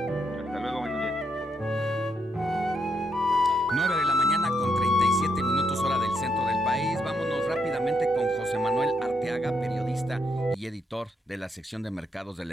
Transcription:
Already playing: harp E1 E2 B2 G3 E4 G4 C#5
0.07 harp D2, flute D5
0.27 harp A3
0.46 harp E4, flute F#5
0.66 harp F#4
0.85 harp D5, flute E5
1.03 harp A4
1.21 flute D5, harp D5
1.41 harp A4
1.59 harp A2, flute C#5
1.78 harp A3
1.97 harp E4
2.16 harp F#4
2.34 harp E1 E2, flute F#5
2.55 harp G#3
2.74 harp E4, flute G#5
2.93 harp F#4
3.12 harp D5, flute B5
3.31 harp G#4
3.49 harp E5
3.68 harp G#4, flute F#6
3.86 harp D5, flute E6
4.06 harp E4
4.24 harp G#3
4.43 harp B2, flute D6
4.62 harp F#1 F#2, flute C#6
4.82 harp A3
5.00 harp E4
5.20 harp G#4, flute D6
5.38 harp C#5, flute E6
5.57 harp A4
5.75 harp E5, flute C#6
5.95 harp A4
6.15 harp C#5, flute A5
6.34 harp E4
6.54 harp A3
6.74 harp C#3
6.93 harp A1 A2, flute C#5
7.14 harp B3
7.35 harp E4
7.55 harp G4, flute E5
7.74 harp B4, flute F#5
7.95 harp G4
8.15 harp E5, flute G5
8.35 harp B4
8.55 harp G4, flute A5
8.77 harp E4
8.98 harp B3, flute F#5
9.22 harp E3
9.43 harp C2 C3, flute F#5
9.68 harp C4
9.92 harp E4
10.15 harp G4
10.36 harp B4, flute E5

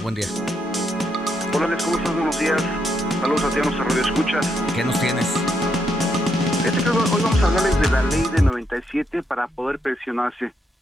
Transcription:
Already playing: analog synth bass F#2
0.20 analog synth bass E1, analog synth pad F#3 A3 C#4 E4 G#4, open hi-hat, cabasa
0.36 analog synth bass C#2, closed hi-hat, cabasa
0.48 kick, snare, closed hi-hat, cabasa
0.74 analog synth bass F#1, open hi-hat, cabasa
0.87 analog synth pad F#3 A3 C#4 E4 G#4, closed hi-hat, cabasa
1.00 kick, snare, closed hi-hat, cabasa
1.15 high woodblock
1.27 open hi-hat, cabasa, high woodblock
1.41 analog synth bass F#1, closed hi-hat, cabasa
1.53 kick, snare, closed hi-hat, cabasa
1.79 analog synth bass F#1, open hi-hat, cabasa
1.93 closed hi-hat, cabasa, high woodblock
2.06 kick, snare, closed hi-hat, cabasa
2.31 analog synth pad F#3 A3 C#4 E4 G#4, open hi-hat, cabasa
2.46 analog synth bass F#2, closed hi-hat, cabasa
2.58 kick, snare, closed hi-hat, cabasa
2.85 analog synth bass E1, open hi-hat, cabasa
2.98 analog synth pad F#3 A3 C#4 E4 G#4, closed hi-hat, cabasa
3.11 kick, snare, closed hi-hat, cabasa
3.25 high woodblock
3.37 snare, open hi-hat, cabasa, high woodblock
3.51 analog synth bass F#1, closed hi-hat, cabasa
3.63 kick, snare, closed hi-hat, cabasa
3.90 analog synth bass F#1, snare, open hi-hat, cabasa
4.04 closed hi-hat, cabasa, high woodblock
4.16 analog synth bass F#2, kick, snare, closed hi-hat, cabasa
4.41 analog synth bass E1, analog synth pad F#3 A3 C#4 E4 G#4, snare, open hi-hat, cabasa
4.56 analog synth bass C#2, closed hi-hat, cabasa
4.69 kick, snare, closed hi-hat, cabasa
4.95 analog synth bass F#1, snare, open hi-hat, cabasa
5.08 analog synth pad F#3 A3 C#4 E4 G#4, closed hi-hat, cabasa
5.21 kick, snare, closed hi-hat, cabasa
5.35 snare, cabasa, high woodblock
5.48 snare, open hi-hat, cabasa, high woodblock
5.62 analog synth bass F#1, snare, closed hi-hat, cabasa
5.74 kick, snare, closed hi-hat, cabasa
5.88 snare
6.00 analog synth bass F#1, snare, open hi-hat, cabasa
6.14 snare, closed hi-hat, cabasa, high woodblock
6.26 kick, snare, closed hi-hat, cabasa
6.34 snare
6.41 snare
6.47 snare
6.53 analog synth bass B1, snare, open hi-hat, cabasa
6.60 snare
6.67 snare, closed hi-hat, cabasa
6.73 snare
6.79 kick, snare, closed hi-hat, cabasa
6.86 snare
6.93 snare
7.00 snare
7.06 snare, open hi-hat, cabasa
7.13 snare
7.19 analog synth pad F#3 A3 C#4 E4 G#4, snare, closed hi-hat, cabasa
7.26 snare
7.31 analog synth pad F#3 A3 C#4 E4 G#4, kick, closed hi-hat, crash, cabasa
7.46 high woodblock
7.58 open hi-hat, cabasa, high woodblock
7.72 analog synth bass F#1, closed hi-hat, cabasa
7.84 kick, clap, closed hi-hat, cabasa
8.11 analog synth bass F#1, open hi-hat, cabasa
8.25 closed hi-hat, cabasa, high woodblock
8.37 analog synth bass F#2, kick, closed hi-hat, cabasa

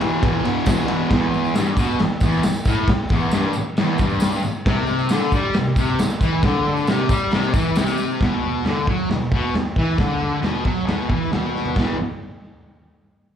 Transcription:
Already playing: distorted electric guitar B3
0.01 distorted electric guitar E2 B2 E3, ride
0.23 distorted electric guitar E2 B2 E3, kick, ride
0.44 distorted electric guitar E2 B2 E3, ride
0.66 distorted electric guitar E2 B2 E3, kick, snare, ride, tambourine
0.88 distorted electric guitar E2 B2 E3, ride
1.10 distorted electric guitar E2, kick, snare, crash
1.34 tambourine
1.45 tambourine
1.54 distorted electric guitar G2, snare, tambourine, crash
1.67 tambourine
1.77 distorted electric guitar B2, kick, tambourine
1.99 distorted electric guitar E2, snare, tambourine, crash
2.20 distorted electric guitar E2, kick, tambourine
2.32 tambourine
2.43 muted distorted electric guitar stroke, snare, tambourine, crash
2.54 tambourine
2.65 distorted electric guitar A2, kick, tambourine
2.88 muted distorted electric guitar stroke, kick, snare, crash
3.09 distorted electric guitar E2, kick, tambourine
3.20 tambourine
3.31 distorted electric guitar G2, snare, tambourine, crash
3.43 tambourine
3.53 muted distorted electric guitar stroke, tambourine
3.77 distorted electric guitar E2, snare, tambourine, crash
3.98 distorted electric guitar G2, kick, tambourine
4.10 tambourine
4.20 snare, tambourine, crash
4.32 tambourine
4.43 muted distorted electric guitar stroke, tambourine
4.66 distorted electric guitar C3, kick, snare, crash
4.87 tambourine
4.99 tambourine
5.09 distorted electric guitar D3, snare, tambourine, crash
5.21 tambourine
5.32 distorted electric guitar G3, kick, tambourine
5.53 distorted electric guitar C3, snare, tambourine, crash
5.76 distorted electric guitar C3, kick, tambourine
5.88 tambourine
5.99 muted distorted electric guitar stroke, snare, tambourine, crash
6.10 tambourine
6.21 distorted electric guitar E3, kick, tambourine
6.43 distorted electric guitar D3, kick, snare, tambourine, crash
6.77 tambourine
6.87 distorted electric guitar C3, snare, tambourine, crash
7.09 distorted electric guitar G3, kick, tambourine
7.20 tambourine
7.31 distorted electric guitar C3, snare, tambourine, crash
7.43 tambourine
7.54 distorted electric guitar E3, kick, tambourine
7.76 distorted electric guitar C3, snare, tambourine, crash
7.86 tambourine
7.98 tambourine
8.09 tambourine
8.21 distorted electric guitar B2, kick, snare, floor tom
8.43 floor tom
8.65 distorted electric guitar D3, snare, floor tom
8.87 distorted electric guitar F#3, kick, floor tom
9.10 distorted electric guitar B2, snare, floor tom
9.32 distorted electric guitar B2, kick, floor tom
9.54 muted distorted electric guitar stroke, snare, floor tom
9.76 distorted electric guitar E3, kick, floor tom
9.98 distorted electric guitar D3, kick, snare, floor tom
10.21 floor tom
10.42 distorted electric guitar B2, snare, floor tom
10.65 distorted electric guitar F#3, kick, floor tom
10.86 distorted electric guitar B2, snare, floor tom
11.10 distorted electric guitar E3, kick, floor tom
11.32 distorted electric guitar B2, snare, floor tom
11.56 snare
11.65 floor tom
11.76 distorted electric guitar E2 B2 E3, kick, snare, crash

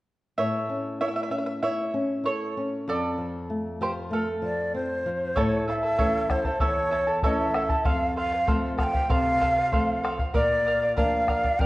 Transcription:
0.38 nylon-string guitar A2, charango C#5 E5
0.69 nylon-string guitar C#4
1.01 nylon-string guitar E4, charango C#5 E5
1.08 charango E5
1.16 charango E5
1.23 charango E5
1.31 nylon-string guitar C#4, charango E5
1.38 charango E5
1.46 charango E5
1.63 nylon-string guitar E4, charango C#5 E5
1.94 nylon-string guitar C#4
2.24 nylon-string guitar E4, charango A4 C#5
2.57 nylon-string guitar C#4
2.88 nylon-string guitar F2, charango A4 D5
3.18 nylon-string guitar F3
3.50 nylon-string guitar A3
3.81 nylon-string guitar F3, charango G4 C5
4.11 nylon-string guitar A3, charango F4 A4
4.42 nylon-string guitar F3, quena D5
4.74 nylon-string guitar C4, quena C5
5.06 nylon-string guitar F3
5.36 nylon-string guitar A2, charango E4 A4 C#5 E5 A5, quena C#5, bombo low
5.68 charango E4 A4 E5 A5, quena F5
5.73 quena E5
5.83 charango E4 A4 A5
5.98 nylon-string guitar E3 A3 C#4, charango E4 A4 C#5 E5 A5, bombo low
6.30 charango E4 A4 E5 A5, quena C5, bombo rim, bombo low
6.44 charango E4 A4 A5, bombo low
6.60 nylon-string guitar E2, charango E4 A4 C#5 E5 A5, quena C#5, bombo low
6.91 charango E4 A4 E5 A5
7.07 charango E4 A4 A5
7.22 nylon-string guitar E3 A3 C#4, charango E4 A4 C#5 E5 A5, quena D#5, bombo low
7.36 quena E5
7.54 charango E4 A4 E5 A5, bombo rim
7.69 charango E4 A4 A5, bombo low
7.85 nylon-string guitar F2, charango A4 C5 F5, quena F5, bombo low
8.16 charango A4 C5 F5, quena F5
8.32 charango C5 F5
8.47 nylon-string guitar F3 A3 C4, charango A4 C5 F5, bombo low
8.78 charango A4 C5 F5, quena A5, bombo rim, bombo low
8.84 quena G5
8.93 charango C5 F5, bombo low
9.09 nylon-string guitar C3, charango A4 C5 F5, quena F5, bombo low
9.40 charango A4 C5 F5, bombo low
9.56 charango C5 F5
9.72 nylon-string guitar F3 A3 C4, charango A4 C5 F5, bombo low
10.03 charango A4 C5 F5, bombo rim
10.19 charango C5 F5, bombo low
10.34 nylon-string guitar A#2, charango A#4 D5 F5, quena D5, bombo low
10.66 charango A#4 D5 F5
10.82 charango D5 F5
10.96 nylon-string guitar F3 A#3 D4, charango A#4 D5 F5, quena F5, bombo low
11.28 charango A#4 D5 F5, bombo rim, bombo low
11.44 charango D5 F5, bombo low
11.59 nylon-string guitar F2, charango A#4 D5 F5, quena G5, bombo low

